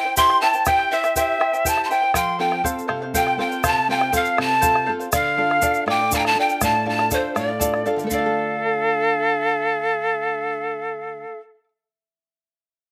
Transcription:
Already playing: G5
0.05 E4 C5 G5
0.17 E4 G4 C5 E5 G5 C6, bombo low, shaker
0.30 bombo rim
0.41 E4 C5 E5 G5 A5
0.54 E4 C5 G5, shaker
0.65 E4 G4 C5 E5 G5, bombo rim, bombo low, shaker
0.79 bombo rim
0.91 E4 C5 E5 G5, shaker
1.04 E4 C5 G5, bombo rim, shaker
1.16 E4 G4 C5 E5 G5, bombo low, shaker
1.40 E4 C5 E5 G5, bombo rim
1.53 E4 C5 G5, bombo rim, shaker
1.65 E4 G4 C5 E5 G5 A5, bombo low, shaker
1.77 bombo rim
1.84 A5 C6
1.90 E4 C5 E5 G5 A5, shaker
1.95 G5
2.02 E4 C5 G5
2.14 F3 A4 C5 F5 G5 C6, bombo rim, bombo low, shaker
2.39 C4 F4 A4 C5 F5 G5, bombo rim
2.51 C5 F5, bombo rim
2.64 C4 F4 A4 C5 F5, bombo rim, bombo low, shaker
2.79 shaker
2.88 C3 A4 C5 F5, bombo rim
3.02 C5 F5
3.14 C4 F4 A4 C5 F5 G5, bombo low, shaker
3.27 bombo rim
3.38 C4 F4 A4 C5 F5 G5, bombo rim
3.50 C5 F5, shaker
3.63 C3 A4 C5 F5 A5, bombo rim, bombo low, shaker
3.88 C4 F4 A4 C5 F5 G5 A5, bombo rim
3.95 G5
4.01 C5 F5, bombo rim
4.12 C4 F4 A4 C5 F5, bombo rim, bombo low, shaker
4.25 shaker
4.37 C3 A4 C5 F5 A5, bombo rim
4.41 A5
4.49 C5 F5
4.61 C4 F4 A4 C5 F5, bombo low, shaker
4.76 bombo rim
4.86 C4 F4 A4 C5 F5, bombo rim
5.00 C5 F5, shaker
5.12 D3 A4 D5 F5, bombo rim, bombo low, shaker
5.37 D4 F4 A4 D5 F5, bombo rim
5.50 D5 F5, bombo rim
5.62 D4 F4 A4 D5 F5, bombo rim, bombo low, shaker
5.74 shaker
5.86 A2 A4 D5 F5 D6, bombo rim
5.90 G5
6.00 D5 F5
6.11 D4 F4 A4 D5 F5 A5, bombo low, shaker
6.15 G5 A5 A#5
6.25 A5, bombo rim
6.35 D4 F4 A4 D5 F5, bombo rim
6.40 G5
6.49 D5 F5, shaker
6.61 A2 A4 D5 F5 A5, bombo rim, bombo low, shaker
6.74 bombo rim
6.85 D4 F4 A4 D5 F5 A5
6.99 D5 F5, bombo rim
7.11 D4 F4 A4 C5 C#5 D5 F5, bombo rim, bombo low, shaker
7.18 C5
7.35 A2 A4 D5 F5, bombo rim, shaker
7.48 D5 F5
7.60 D4 F4 A4 D5 F5, bombo low, shaker
7.74 bombo rim
7.86 D4 F4 A4 D5 F5, shaker
7.96 D3 D5 F5, shaker
8.04 A3 A4
8.10 D4 A4 D5 F5, bombo low, shaker
8.18 F4 F5
8.26 A4

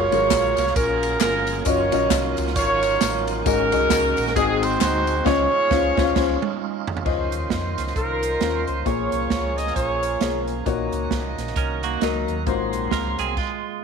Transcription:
Already playing: F#3 A#3 F4 G#4 A#4 C#5
0.11 G#1 F#3 G#3 F4 A#4, ride bell, tambourine
0.31 A#1, kick, snare, clap, ride bell, tambourine
0.57 C2, snare, ride bell, tambourine
0.67 snare
0.76 A#1 C#4 F4 A#4, kick, ride bell, tambourine
1.03 ride bell, tambourine
1.20 G1 C#4 F4 A#4, snare, clap, ride bell, tambourine
1.47 ride bell, tambourine
1.65 F#1 D#3 C#4 F4 F#4 A#4 C#5 D#5, kick, ride bell, tambourine
1.92 A#1 F#3 C#4 F4 D#5, ride bell, tambourine
2.10 C2, kick, snare, clap, ride bell, tambourine
2.37 C#2, ride bell, tambourine
2.47 snare
2.56 G#1 F4 A#4 C#5, kick, ride bell, tambourine
2.82 ride bell, tambourine
3.00 A1, snare, clap, ride bell, tambourine
3.27 ride bell, tambourine
3.45 G#1 G#2 G#3 C#4 F#4 G#4 A#4 D#5, kick, ride bell, tambourine
3.72 C2 C#4 F#4 G#4 D#5, ride bell, tambourine
3.90 C#2, kick, snare, clap, ride bell, tambourine
4.17 A#1, ride bell, tambourine
4.27 snare
4.36 G#1 G#2 C4 D#4 F#4 G#4 D#5, kick, ride bell, tambourine
4.63 C5, ride bell, tambourine
4.81 D2 D#4 F#4 C5, snare, clap, ride bell, tambourine
5.07 ride bell, tambourine
5.25 C#2 C#3 C#4 F4 G#4 C5 C#5 D#5, kick, snare, crash
5.70 C#2 C#4 F4 C5, kick, snare
5.77 F5
5.97 C#2 C#4 F4 C5, kick, snare
6.03 F5
6.15 C#2 C#4 F4 C5, kick, snare, crash
6.22 F5
6.42 high tom
6.87 floor tom
6.97 floor tom
7.05 C#2 C#3 D#3 C#4 F4 C5 D#5 F5 C6, kick, crash
7.32 D#2, closed hi-hat
7.50 F2, kick, snare, closed hi-hat
7.78 C#2, snare, closed hi-hat
7.87 snare
7.96 C2 D#4 F4 A#4, kick, closed hi-hat
8.23 closed hi-hat
8.40 D#2 C#4 F4 C5 F5, snare, closed hi-hat
8.67 C#2 C5, closed hi-hat
8.85 A#1 A#2 F3 A#3 F4 G#4 C#5 G#5 A#5, kick, closed hi-hat
9.12 C2, closed hi-hat
9.30 C#2, kick, snare, closed hi-hat
9.57 D#5, closed hi-hat
9.67 snare
9.76 A#1 F4 G#4 C#5, kick, closed hi-hat
10.03 closed hi-hat
10.21 B1 A#3 F4 G#4 C#5, snare, closed hi-hat
10.47 closed hi-hat
10.66 A#1 A#2 D#3 A#3 D#4 F#4 C#5 D#5, kick, closed hi-hat
10.92 C#2, closed hi-hat
11.11 C2, kick, snare, closed hi-hat
11.38 A#1, snare, closed hi-hat
11.47 snare
11.56 C2 C#4 A#4, kick, closed hi-hat
11.83 A#3 F#4, closed hi-hat
12.01 C#2 F#3 A#3 D#4 F#4 A#4, snare, closed hi-hat
12.28 D#2, closed hi-hat
12.46 G#1 G#2 F#3 A#3 C4 F4 F#4 G#4 C5 F5 A#5 C6, kick, closed hi-hat
12.73 A#1, closed hi-hat
12.91 C#2 A#4, kick, snare, closed hi-hat
13.19 C2 C4 G#4, closed hi-hat
13.37 G#3 F4, kick, crash

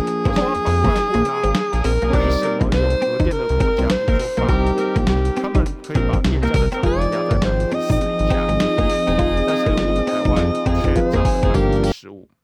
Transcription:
Already playing: F3 A#3 D4 G#4
0.07 muted clean electric guitar stroke, closed hi-hat
0.25 G#1 A#3 C4 D4 G#4, kick, closed hi-hat
0.36 D4, snare, closed hi-hat
0.55 F2, muted clean electric guitar stroke, closed hi-hat
0.66 F2, open hi-hat
0.84 A#3, kick, closed hi-hat
0.96 snare, closed hi-hat
1.14 A#1 A#3, closed hi-hat
1.25 muted clean electric guitar stroke, closed hi-hat
1.43 G#1 A#3 C4 D4 G#4, closed hi-hat
1.55 muted clean electric guitar stroke, snare, closed hi-hat
1.72 A#1 A#3 D4 G#4, closed hi-hat
1.84 A#1 C4 A#4, open hi-hat
2.02 B1 A#3 D4 G#4, closed hi-hat
2.12 C2 G3 C4 D#4 A#4 D5, kick, closed hi-hat
2.32 closed hi-hat
2.42 C4 D#4 A#4, muted clean electric guitar stroke, closed hi-hat
2.61 A#1 A#3, kick, closed hi-hat
2.72 C2 C5, muted clean electric guitar stroke, snare, closed hi-hat
2.90 closed hi-hat
3.02 C4, closed hi-hat
3.20 D#2 D#4, kick, closed hi-hat
3.31 A#4, muted clean electric guitar stroke, closed hi-hat
3.49 C2, closed hi-hat
3.60 C4 D#4 A#4, kick, closed hi-hat
3.78 C2 C4, closed hi-hat
3.90 A#1 C5, snare, closed hi-hat
4.07 A#1 A#3 C4 D#4 A#4, kick, closed hi-hat
4.19 muted clean electric guitar stroke, open hi-hat
4.37 B1 A#3 C4 D#4 A#4, closed hi-hat
4.48 C2 G3 C4 D#4 G4 A#4, kick, closed hi-hat
4.67 closed hi-hat
4.77 C4 D#4 A#4, muted clean electric guitar stroke, closed hi-hat
4.96 A#1 A#3, kick, closed hi-hat
5.07 C2 G4, muted clean electric guitar stroke, snare, closed hi-hat
5.25 closed hi-hat
5.37 C4, closed hi-hat
5.55 C2 D#4, kick, closed hi-hat
5.66 muted clean electric guitar stroke, closed hi-hat
5.84 closed hi-hat
5.95 A#1 C4 D#4 A#4, kick, closed hi-hat
6.13 C4, kick, closed hi-hat
6.24 C2, snare, closed hi-hat
6.43 A#3 C4 D#4 A#4, closed hi-hat
6.54 C2 A#4, muted clean electric guitar stroke, kick, open hi-hat
6.72 C4 D#4 A#4, closed hi-hat
6.83 F1 F3 C4 D#4 F4 G#4 D5 G5, kick, closed hi-hat
7.01 closed hi-hat
7.12 D#4 F4 G#4, muted clean electric guitar stroke, closed hi-hat
7.31 G1 A#3, kick, closed hi-hat
7.42 G#1 C5, muted clean electric guitar stroke, snare, closed hi-hat
7.60 closed hi-hat
7.71 C4 D#5, closed hi-hat
7.90 A#1 D#4 D#5, kick, closed hi-hat
8.01 muted clean electric guitar stroke, closed hi-hat
8.19 G#1, closed hi-hat
8.30 C4 D#4 F4 G#4, kick, closed hi-hat
8.49 G#1 C4, closed hi-hat
8.60 G1, snare, closed hi-hat
8.78 G1 A#3 D#4 F4 G#4, kick, closed hi-hat
8.89 muted clean electric guitar stroke, open hi-hat
9.07 E1 C4 D#4 F4 G#4, closed hi-hat
9.18 F1 F3 C4 D#4 F4 G#4, kick, closed hi-hat
9.37 closed hi-hat
9.48 D#4 F4 G#4, muted clean electric guitar stroke, closed hi-hat
9.66 F1 A#3, kick, closed hi-hat
9.78 G1, muted clean electric guitar stroke, snare, closed hi-hat
9.96 closed hi-hat
10.07 C4, open hi-hat
10.25 F1 D#4, kick, closed hi-hat
10.36 F2, muted clean electric guitar stroke, snare, closed hi-hat
10.55 closed hi-hat
10.66 F2 C4 D#4 F4 G#4, kick, closed hi-hat
10.84 F2 C4, kick, closed hi-hat
10.95 F3 C4 D#4 G#4 C5 F5, kick, closed hi-hat
11.13 F2 A#3 D#4 F4 G#4, kick, closed hi-hat
11.25 G#5, muted clean electric guitar stroke, kick, open hi-hat
11.42 F#1 C4 D#4 F4 G#4, kick, closed hi-hat
11.53 G1 F3 G3 A#3 D4 F4 G4 A#4 D5 F5 A#5, kick, closed hi-hat, tambourine
11.73 closed hi-hat
11.83 A#3 F4 G4, muted clean electric guitar stroke, closed hi-hat, tambourine

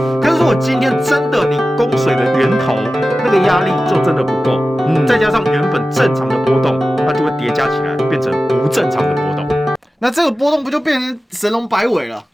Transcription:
Already playing: C3 G4 A4
0.23 A4
0.41 C3
0.74 F#4
0.91 D3
1.07 A4
1.42 D3
1.58 G4
1.92 C3
2.01 E5
2.09 F#5
2.18 G5
2.26 C5
2.34 D5
2.43 C3 E5
2.52 C5
2.59 D5
2.68 E5
2.77 C5
2.85 D5
2.94 D3 E5
3.02 C5
3.10 B4
3.19 A4
3.27 G4
3.36 F#4
3.44 D3 E4
3.52 F#4
3.61 E4
3.70 D4
3.78 E4
3.86 F#4
3.95 C3
4.28 A4
4.45 C3
4.79 F#4
4.95 D3
5.12 A4
5.46 D3
5.63 G4
5.96 C3
6.30 A4
6.47 C3
6.81 F#4
6.98 D3
7.15 A4
7.49 D3
7.65 G4
7.99 C3
8.32 A4
8.50 C3
8.83 F#4
9.00 D3
9.17 A4
9.50 D3
9.67 G4

